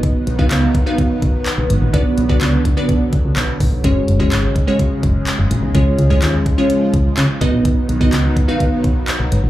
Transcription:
0.00 0.19 B1 loud
0.00 1.92 D#3 medium
0.00 5.71 F#3 medium
0.00 0.27 B3 loud
0.00 3.80 B3 medium
0.00 0.27 D#4 medium
0.00 0.27 F#4 medium
0.00 0.27 B4 medium
0.00 0.27 D#5 loud
0.00 kick loud
0.00 closed hi-hat loud
0.27 0.42 B1 loud
0.27 closed hi-hat medium
0.39 0.60 B3 medium
0.39 0.60 D#4 medium
0.39 0.60 F#4 medium
0.39 0.60 B4 medium
0.39 0.61 F5 loud
0.39 kick medium
0.51 0.66 C#2 loud
0.51 clap loud
0.51 closed hi-hat loud
0.75 kick loud
0.75 closed hi-hat medium
0.86 1.29 B3 medium
0.86 1.30 D#4 medium
0.86 1.30 F#4 medium
0.86 1.30 B4 medium
0.86 1.30 F5 loud
0.98 kick loud
0.98 closed hi-hat medium
1.22 1.38 B1 loud
1.22 kick loud
1.22 closed hi-hat medium
1.46 clap loud
1.46 closed hi-hat loud
1.58 1.66 B1 loud
1.70 1.78 G#1 medium
1.70 closed hi-hat medium
1.82 1.90 A#1 loud
1.93 2.09 B1 loud
1.93 3.82 D3 medium
1.93 2.10 B3 medium
1.93 2.10 D4 medium
1.93 2.10 F#4 medium
1.93 2.10 B4 medium
1.93 2.10 D5 loud
1.93 kick loud
1.93 closed hi-hat loud
2.18 2.33 B1 loud
2.18 closed hi-hat medium
2.29 2.51 B3 medium
2.29 2.51 D4 medium
2.29 2.51 F#4 medium
2.29 2.51 B4 medium
2.29 2.51 D5 loud
2.29 kick medium
2.41 2.57 C#2 loud
2.41 clap loud
2.41 closed hi-hat loud
2.65 kick loud
2.65 closed hi-hat medium
2.77 3.20 B3 medium
2.77 3.20 D4 medium
2.77 3.20 F#4 medium
2.77 3.20 B4 medium
2.77 3.20 D5 loud
2.89 3.04 B1 loud
2.89 kick loud
2.89 closed hi-hat medium
3.13 3.18 C#2 medium
3.13 kick loud
3.13 closed hi-hat medium
3.25 3.32 C#2 medium
3.36 3.44 B1 medium
3.36 clap loud
3.36 closed hi-hat loud
3.60 3.68 A#1 loud
3.60 kick loud
3.60 open hi-hat loud
3.72 3.80 B1 loud
3.84 4.00 F#1 loud
3.84 7.38 C#3 medium
3.84 4.00 G#3 medium
3.84 7.38 G#3 loud
3.84 4.00 C#4 medium
3.84 4.00 F#4 medium
3.84 4.00 G#4 medium
3.84 4.00 C#5 medium
3.84 kick loud
3.84 closed hi-hat loud
4.08 4.23 F#1 loud
4.08 closed hi-hat medium
4.20 4.41 G#3 medium
4.20 4.41 C#4 medium
4.20 4.41 F#4 medium
4.20 4.41 G#4 medium
4.20 4.42 C#5 loud
4.20 kick medium
4.32 4.47 G#1 loud
4.32 clap loud
4.32 closed hi-hat loud
4.56 kick loud
4.56 closed hi-hat medium
4.67 5.10 G#3 medium
4.67 5.11 C#4 medium
4.67 5.11 F#4 medium
4.67 5.11 G#4 medium
4.67 5.11 C#5 loud
4.79 kick loud
4.79 closed hi-hat medium
5.03 5.19 F#1 loud
5.03 kick loud
5.03 closed hi-hat medium
5.27 clap loud
5.27 closed hi-hat loud
5.39 5.47 F#1 medium
5.51 5.59 A#1 loud
5.51 closed hi-hat medium
5.63 5.71 B1 medium
5.74 5.90 C#2 loud
5.74 7.40 F3 medium
5.74 5.91 G#3 medium
5.74 5.91 C#4 medium
5.74 5.91 F4 medium
5.74 5.91 G#4 medium
5.74 5.91 C#5 loud
5.74 kick loud
5.74 closed hi-hat medium
5.99 6.14 C#2 loud
5.99 closed hi-hat medium
6.10 6.32 G#3 medium
6.10 6.32 C#4 medium
6.10 6.32 F4 medium
6.10 6.32 G#4 medium
6.10 6.32 C#5 loud
6.10 kick medium
6.22 6.38 D#2 loud
6.22 clap loud
6.22 closed hi-hat loud
6.46 kick loud
6.46 closed hi-hat medium
6.58 7.01 G#3 medium
6.58 7.01 C#4 medium
6.58 7.01 F4 medium
6.58 7.01 G#4 medium
6.58 7.01 C#5 loud
6.70 closed hi-hat medium
6.94 7.09 C#2 loud
6.94 kick loud
6.94 closed hi-hat medium
7.17 7.25 C#3 medium
7.17 clap loud
7.17 closed hi-hat loud
7.41 7.49 B1 loud
7.41 9.49 D#3 medium
7.41 9.49 F#3 medium
7.41 7.89 B3 loud
7.41 9.49 B3 medium
7.41 7.89 D#4 medium
7.41 7.89 F#4 medium
7.41 7.89 B4 medium
7.41 7.89 D#5 loud
7.41 kick loud
7.41 closed hi-hat medium
7.53 7.61 A#1 loud
7.65 7.81 B1 loud
7.65 kick loud
7.65 closed hi-hat loud
7.89 8.04 B1 loud
7.89 closed hi-hat medium
8.01 8.22 B3 medium
8.01 8.22 D#4 medium
8.01 8.22 F#4 medium
8.01 8.22 B4 medium
8.01 8.22 D#5 loud
8.01 kick loud
8.13 8.28 C#2 loud
8.13 clap loud
8.13 closed hi-hat loud
8.37 kick loud
8.37 closed hi-hat medium
8.48 8.91 B3 medium
8.48 8.91 D#4 medium
8.48 8.91 F#4 medium
8.48 8.92 B4 medium
8.48 8.92 F5 loud
8.60 kick loud
8.60 closed hi-hat medium
8.84 9.00 B1 loud
8.84 kick loud
8.84 closed hi-hat medium
9.08 clap loud
9.08 closed hi-hat loud
9.20 9.28 B1 medium
9.32 9.40 G#1 medium
9.32 closed hi-hat medium
9.44 9.49 A#1 loud

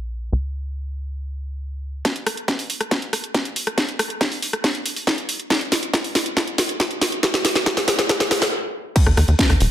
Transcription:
0.00 0.30 A#1 medium
0.32 2.03 C#2 medium
2.05 kick loud
2.05 snare soft
2.05 closed hi-hat medium
2.16 closed hi-hat medium
2.27 cross-stick medium
2.27 open hi-hat loud
2.37 closed hi-hat soft
2.48 kick loud
2.48 snare soft
2.48 closed hi-hat medium
2.59 open hi-hat medium
2.70 open hi-hat loud
2.81 cross-stick medium
2.81 closed hi-hat medium
2.91 kick loud
2.91 snare medium
2.91 closed hi-hat medium
3.02 closed hi-hat medium
3.13 cross-stick medium
3.13 open hi-hat loud
3.24 closed hi-hat medium
3.34 kick loud
3.34 snare medium
3.34 closed hi-hat medium
3.45 closed hi-hat medium
3.56 open hi-hat loud
3.67 cross-stick medium
3.67 closed hi-hat medium
3.78 kick loud
3.78 snare medium
3.78 closed hi-hat medium
3.89 closed hi-hat medium
3.99 cross-stick medium
3.99 open hi-hat loud
4.10 closed hi-hat soft
4.21 kick loud
4.21 snare medium
4.21 closed hi-hat medium
4.32 open hi-hat medium
4.42 open hi-hat loud
4.53 cross-stick medium
4.53 closed hi-hat soft
4.64 kick loud
4.64 snare medium
4.64 closed hi-hat medium
4.75 closed hi-hat medium
4.86 open hi-hat loud
4.96 open hi-hat medium
5.07 kick loud
5.07 snare medium
5.07 closed hi-hat medium
5.18 closed hi-hat medium
5.29 open hi-hat loud
5.40 closed hi-hat soft
5.50 kick loud
5.50 snare medium
5.50 closed hi-hat medium
5.61 closed hi-hat soft
5.72 snare medium
5.72 open hi-hat loud
5.83 closed hi-hat medium
5.93 kick loud
5.93 snare medium
5.93 closed hi-hat medium
6.04 open hi-hat medium
6.15 snare medium
6.15 open hi-hat loud
6.26 closed hi-hat medium
6.37 kick loud
6.37 snare medium
6.37 closed hi-hat medium
6.47 closed hi-hat medium
6.58 snare medium
6.58 open hi-hat loud
6.69 closed hi-hat medium
6.80 kick loud
6.80 snare medium
6.80 closed hi-hat medium
6.91 closed hi-hat soft
7.01 snare medium
7.01 open hi-hat loud
7.12 closed hi-hat medium
7.23 kick loud
7.23 snare loud
7.23 closed hi-hat medium
7.34 snare medium
7.34 closed hi-hat medium
7.45 snare medium
7.45 open hi-hat loud
7.55 snare medium
7.55 closed hi-hat medium
7.66 kick loud
7.66 snare loud
7.66 closed hi-hat medium
7.77 snare medium
7.77 open hi-hat medium
7.88 snare loud
7.88 open hi-hat loud
7.99 snare medium
7.99 closed hi-hat soft
8.09 kick loud
8.09 snare loud
8.09 closed hi-hat medium
8.20 snare loud
8.20 closed hi-hat soft
8.31 snare loud
8.31 open hi-hat loud
8.42 snare medium
8.42 open hi-hat medium
8.96 kick loud
8.96 closed hi-hat medium
8.96 crash loud
9.06 9.13 D#2 medium
9.06 cross-stick medium
9.06 closed hi-hat medium
9.17 9.24 D#2 loud
9.17 cross-stick medium
9.17 open hi-hat loud
9.28 9.35 D#2 medium
9.28 closed hi-hat medium
9.39 kick loud
9.39 snare loud
9.39 closed hi-hat medium
9.50 9.57 D#2 medium
9.50 cross-stick medium
9.50 open hi-hat medium
9.60 9.67 D#1 loud
9.60 open hi-hat loud

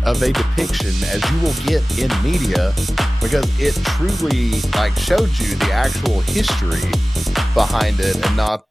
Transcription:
0.14 0.22 E1 medium
0.14 open hi-hat loud
0.25 0.33 F#1 medium
0.25 closed hi-hat medium
0.36 kick loud
0.36 clap loud
0.36 closed hi-hat medium
0.58 0.66 F#2 medium
0.58 open hi-hat medium
0.69 0.77 F#1 medium
0.69 closed hi-hat medium
0.80 kick loud
0.80 closed hi-hat medium
0.80 ride medium
0.80 crash medium
1.02 1.10 F#1 loud
1.02 open hi-hat loud
1.13 1.21 F#1 medium
1.13 closed hi-hat medium
1.24 kick loud
1.24 clap loud
1.24 closed hi-hat medium
1.24 ride medium
1.46 1.53 F#1 medium
1.46 open hi-hat medium
1.57 1.64 F#1 medium
1.57 closed hi-hat medium
1.68 kick loud
1.68 closed hi-hat medium
1.68 ride medium
1.90 1.97 E1 loud
1.90 open hi-hat loud
2.01 2.08 F#1 medium
2.01 closed hi-hat medium
2.12 kick loud
2.12 clap loud
2.12 closed hi-hat medium
2.12 ride medium
2.33 2.41 F#1 medium
2.33 open hi-hat loud
2.44 2.52 F#1 medium
2.44 closed hi-hat medium
2.55 kick loud
2.55 closed hi-hat medium
2.55 ride medium
2.77 2.85 F#1 loud
2.77 open hi-hat loud
2.88 2.96 F#1 medium
2.88 closed hi-hat medium
2.99 kick loud
2.99 clap loud
2.99 closed hi-hat medium
2.99 ride medium
3.21 3.29 F#1 loud
3.21 open hi-hat medium
3.32 3.40 F#1 medium
3.32 closed hi-hat medium
3.43 kick loud
3.43 closed hi-hat medium
3.43 ride medium
3.65 3.72 E1 medium
3.65 open hi-hat loud
3.76 3.83 F#1 medium
3.76 closed hi-hat medium
3.87 kick loud
3.87 clap loud
3.87 closed hi-hat medium
3.87 ride medium
4.09 4.16 F#1 loud
4.09 open hi-hat loud
4.20 4.27 F#1 medium
4.20 closed hi-hat medium
4.31 kick loud
4.31 closed hi-hat medium
4.31 ride medium
4.53 4.60 F#1 loud
4.53 open hi-hat loud
4.63 4.71 F#1 medium
4.63 closed hi-hat medium
4.74 kick loud
4.74 clap loud
4.74 closed hi-hat medium
4.74 ride medium
4.96 5.04 F#1 loud
4.96 open hi-hat loud
5.07 5.15 F#1 medium
5.07 closed hi-hat medium
5.18 kick loud
5.18 closed hi-hat medium
5.18 ride medium
5.40 5.48 E1 medium
5.40 open hi-hat loud
5.51 5.59 F#1 medium
5.51 closed hi-hat medium
5.62 kick loud
5.62 clap loud
5.62 closed hi-hat medium
5.62 ride medium
5.84 5.91 F#1 loud
5.84 open hi-hat loud
5.95 6.02 F#1 medium
5.95 closed hi-hat medium
6.06 kick loud
6.06 closed hi-hat medium
6.06 ride medium
6.27 6.35 F#1 loud
6.27 open hi-hat loud
6.38 6.46 F#1 medium
6.38 closed hi-hat medium
6.49 kick loud
6.49 clap loud
6.49 closed hi-hat medium
6.49 ride medium
6.71 6.79 F#1 loud
6.71 open hi-hat loud
6.82 6.90 F#1 medium
6.82 closed hi-hat medium
6.93 kick loud
6.93 closed hi-hat medium
6.93 ride medium
7.15 7.23 E1 medium
7.15 open hi-hat loud
7.26 7.34 F#1 medium
7.26 closed hi-hat medium
7.37 kick loud
7.37 clap loud
7.37 closed hi-hat medium
7.37 ride medium
7.59 7.67 F#1 loud
7.59 open hi-hat loud
7.70 7.77 F#1 medium
7.70 closed hi-hat medium
7.81 kick loud
7.81 closed hi-hat medium
7.81 ride medium
8.03 8.10 F#1 medium
8.03 open hi-hat loud
8.14 8.21 F#1 medium
8.14 closed hi-hat medium
8.25 kick loud
8.25 clap loud
8.25 closed hi-hat medium
8.25 ride medium

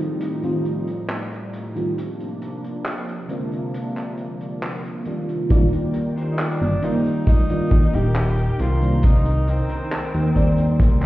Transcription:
0.00 1.94 A2 medium
0.00 0.38 D#3 medium
0.00 1.94 F3 medium
0.00 0.38 G3 medium
0.00 1.94 G3 medium
0.00 0.38 A3 medium
0.00 0.38 C4 medium
0.00 1.94 D#4 medium
0.00 0.39 F4 loud
0.00 closed hi-hat medium
0.21 closed hi-hat loud
0.43 0.63 D#3 medium
0.43 0.64 G3 medium
0.43 0.64 A3 medium
0.43 0.64 C4 medium
0.43 0.64 F4 loud
0.43 closed hi-hat soft
0.65 closed hi-hat medium
0.87 closed hi-hat medium
1.09 clap loud
1.09 closed hi-hat loud
1.33 closed hi-hat soft
1.53 closed hi-hat medium
1.75 1.88 D#3 medium
1.75 1.89 G3 medium
1.75 1.89 A3 medium
1.75 1.89 C4 medium
1.75 1.89 F4 medium
1.75 closed hi-hat medium
1.97 5.47 C3 medium
1.97 5.47 F3 medium
1.97 5.47 A#3 medium
1.97 5.47 D4 medium
1.97 closed hi-hat loud
2.20 closed hi-hat soft
2.42 closed hi-hat medium
2.64 closed hi-hat medium
2.85 clap loud
2.85 closed hi-hat medium
3.09 closed hi-hat medium
3.28 5.00 D3 medium
3.28 5.01 G#3 medium
3.28 5.01 A#3 medium
3.28 5.01 C4 medium
3.28 5.02 F4 medium
3.28 closed hi-hat medium
3.52 closed hi-hat soft
3.74 closed hi-hat loud
3.97 clap soft
3.97 closed hi-hat medium
4.18 closed hi-hat soft
4.41 closed hi-hat soft
4.63 clap loud
4.63 closed hi-hat medium
4.85 closed hi-hat medium
5.05 5.48 D#3 medium
5.05 5.48 G3 medium
5.05 5.49 A#3 medium
5.05 5.95 D4 medium
5.05 5.51 F4 medium
5.05 closed hi-hat medium
5.29 closed hi-hat soft
5.49 5.67 D#1 loud
5.49 6.74 D#3 loud
5.49 11.06 D#3 medium
5.49 6.74 G3 medium
5.49 6.74 A#3 medium
5.49 6.75 F4 loud
5.49 11.06 A#4 medium
5.49 6.75 D5 medium
5.49 8.56 G5 medium
5.49 kick loud
5.49 closed hi-hat loud
5.73 closed hi-hat medium
5.93 muted clean electric guitar stroke medium
5.93 closed hi-hat medium
6.16 6.38 D4 medium
6.16 6.39 D#4 medium
6.16 6.39 G4 medium
6.16 6.39 C5 medium
6.16 closed hi-hat medium
6.32 6.41 D#4 medium
6.39 6.86 D4 loud
6.39 clap loud
6.39 closed hi-hat loud
6.61 6.77 G1 medium
6.61 closed hi-hat medium
6.81 7.44 D#3 medium
6.81 7.44 G3 medium
6.81 7.44 A#3 medium
6.81 7.05 D4 medium
6.81 7.05 D#4 medium
6.81 7.28 D#4 loud
6.81 7.45 F4 loud
6.81 7.05 G4 medium
6.81 7.06 C5 loud
6.81 7.45 D5 medium
6.81 closed hi-hat medium
7.05 closed hi-hat medium
7.27 7.96 D#4 loud
7.27 kick loud
7.27 closed hi-hat loud
7.49 7.69 D#3 loud
7.49 7.70 G3 medium
7.49 7.70 A#3 medium
7.49 7.70 D4 medium
7.49 7.70 F4 loud
7.49 closed hi-hat medium
7.70 7.87 D#2 loud
7.70 muted clean electric guitar stroke medium
7.70 kick loud
7.70 closed hi-hat soft
7.92 8.50 D#1 medium
7.92 8.15 D4 medium
7.92 8.15 D#4 medium
7.92 8.15 G4 medium
7.92 8.62 G4 loud
7.92 8.16 A#4 medium
7.92 closed hi-hat medium
8.15 clap loud
8.15 closed hi-hat loud
8.38 closed hi-hat medium
8.58 9.60 C2 medium
8.58 9.30 D4 loud
8.58 9.30 D#4 medium
8.58 9.06 F4 loud
8.58 9.30 A#4 medium
8.58 9.31 C5 loud
8.58 10.34 A#5 medium
8.58 closed hi-hat medium
8.81 8.94 D#3 medium
8.81 8.94 G3 medium
8.81 8.94 A#3 medium
8.81 8.95 C4 medium
8.81 8.95 D4 medium
8.81 closed hi-hat medium
9.03 9.51 D#4 loud
9.03 kick loud
9.03 closed hi-hat loud
9.25 closed hi-hat medium
9.46 11.06 C4 loud
9.46 muted clean electric guitar stroke medium
9.46 closed hi-hat medium
9.68 9.91 D4 medium
9.68 9.91 D#4 medium
9.68 9.91 A#4 medium
9.68 9.92 C5 medium
9.68 closed hi-hat medium
9.92 clap loud
9.92 closed hi-hat loud
10.14 10.81 D#2 medium
10.14 closed hi-hat medium
10.34 11.06 D#3 medium
10.34 11.06 G3 medium
10.34 11.06 A#3 medium
10.34 11.06 C4 medium
10.34 10.58 D4 medium
10.34 10.58 D#4 medium
10.34 10.58 A#4 medium
10.34 10.59 C5 loud
10.34 11.06 D5 medium
10.34 11.06 C6 medium
10.34 kick medium
10.34 closed hi-hat medium
10.58 closed hi-hat medium
10.80 11.06 C2 medium
10.80 kick loud
10.80 closed hi-hat loud
11.02 clap soft
11.02 closed hi-hat medium

